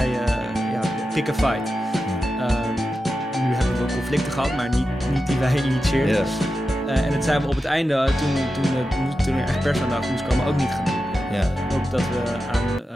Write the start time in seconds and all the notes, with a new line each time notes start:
Already playing: A2 E3 A3 C#4 E4 A4 C#5
0.00 E3 A3 C#4 E4 A4 C#5 A5, kick, closed hi-hat, shaker
0.14 muted clean electric guitar stroke, closed hi-hat
0.27 A2 C#4 E4 A4 C#5 A5, kick, closed hi-hat, shaker
0.41 A3 C#4 A4
0.55 A2 E3 A3 C#4 A4 G5, closed hi-hat, shaker
0.70 muted clean electric guitar stroke
0.82 A2 E3 A3 C#4 E4 A4 C#5, snare, closed hi-hat, shaker
0.98 closed hi-hat
1.09 E3 A3 C#4 A4, closed hi-hat, shaker
1.24 A3 C#4 A4, closed hi-hat
1.37 A2 E3 A3 C#4 E4 A4 C#5 F#5, kick, closed hi-hat, shaker
1.66 E3 A3 C#4 A4 G5, closed hi-hat, shaker
1.93 A2 E3 A3 C#4 E4 A4 C#5, snare, closed hi-hat, shaker
1.97 A4
2.08 closed hi-hat
2.22 E3 A3 C#4 E4 A4 C#5 A5, kick, closed hi-hat, shaker
2.36 muted clean electric guitar stroke
2.49 A2 C#4 E4 A4 C#5 A5, kick, closed hi-hat, shaker
2.63 A3 C#4 A4, closed hi-hat
2.77 A2 E3 A3 C#4 A4 G5, closed hi-hat, shaker
2.92 muted clean electric guitar stroke, snare
3.05 A2 E3 A3 C#4 E4 A4 C#5, snare, closed hi-hat, shaker
3.09 A4
3.19 snare
3.33 E3 A3 C#4 A4 G5, closed hi-hat, shaker
3.48 A3 C#4 A4
3.61 B1 B2 F#3 B3 D4 F#4 B4 D5, kick, closed hi-hat, shaker
3.65 F#4
3.75 closed hi-hat
3.89 F#3 B3 D4 D5, closed hi-hat, shaker
3.93 F#4
4.16 B2 F#3 B3 D4 F#4 B4 D5, snare, closed hi-hat, shaker
4.31 closed hi-hat
4.44 F#3 B3 D4 F#4 B4 D5 F#5, kick, closed hi-hat, shaker
4.59 muted clean electric guitar stroke, closed hi-hat
4.72 B1 D4 F#4 B4 D5, kick, closed hi-hat, shaker
4.86 D4 F#4
4.90 B3
5.00 B1 F#3 B3 D4 F#4, closed hi-hat, shaker
5.15 F#5, muted clean electric guitar stroke, snare
5.27 B2 F#3 B3 D4 F#4 B4 D5, snare, closed hi-hat, shaker
5.43 closed hi-hat
5.55 F#3 B3 D4 F#4 C#5, closed hi-hat, shaker
5.70 B3 D4 F#4, closed hi-hat
5.83 A1 A2 E3 A3 C#4 E4 A4 C#5, kick, closed hi-hat, shaker
6.11 E3 A3 C#4 E4 A4, closed hi-hat, shaker
6.39 A2 E3 A3 C#4 E4 F#4 A4 C#5, snare, closed hi-hat, shaker
6.55 A4, closed hi-hat
6.67 E3 A3 C#4 E4 A4 C#5, kick, closed hi-hat, shaker
6.82 muted clean electric guitar stroke
6.96 A1 C#4 E4 A4 C#5, kick, closed hi-hat, shaker
7.09 A3 C#4 A4, closed hi-hat
7.23 A1 E3 A3 C#4 E4 A4, closed hi-hat, shaker
7.37 muted clean electric guitar stroke, snare
7.52 kick, crash
8.06 F#1 F#2 C#3 F#3 A3 C#4 F#4 A4 C#5, kick, crash
8.22 closed hi-hat
8.34 F#3 A3 C#4 F#4 E5, closed hi-hat
8.38 A4
8.62 F#2 C#3 F#3 A3 C#4 F#4 A4 C#5, snare, closed hi-hat
8.90 F#3 A3 C#4 F#4 A4 C#5 F#5, kick, closed hi-hat
9.05 muted clean electric guitar stroke
9.18 F#1 C#4 F#4 A4 C#5 F#5, kick, closed hi-hat
9.32 F#3 A3 C#4 A4
9.46 F#1 F#3 A3 C#4 F#4 A4 E5, closed hi-hat
9.61 muted clean electric guitar stroke, snare, closed hi-hat
9.74 F#2 C#3 F#3 A3 C#4 F#4 A4 C#5, snare, closed hi-hat
9.90 snare, closed hi-hat
10.01 F#3 A3 C#4 F#4 A4 E5, closed hi-hat
10.15 F#3 A3 C#4 A4
10.29 F#1 F#2 C#3 F#3 A3 C#4 F#4 A4 C#5 F#5, kick, closed hi-hat
10.57 F#3 A3 C#4 F#4 A4 G5, closed hi-hat
10.86 F#2 C#3 F#3 A3 C#4 F#4 A4 C#5 A5, snare, closed hi-hat
11.14 F#3 A3 C#4 F#4 A4 C#5 F#5, kick, closed hi-hat
11.29 muted clean electric guitar stroke
11.42 F#1 C#4 F#4 A4 C#5, kick, closed hi-hat
11.56 F#3 A3 C#4 A4, closed hi-hat
11.70 F#1 F#3 A3 C#4 F#4 A4, closed hi-hat
11.84 muted clean electric guitar stroke, closed hi-hat
11.97 F#2 C#3 F#3 A3 C#4 F#4 A4 C#5, snare, closed hi-hat
12.12 closed hi-hat
12.26 F#3 A3 C#4 F#4 A4, closed hi-hat
12.39 F#3 A3 C#4 A4, closed hi-hat
12.53 G1 G3 B3 D4 G4 A4 B4, kick, closed hi-hat
12.57 A4
12.68 closed hi-hat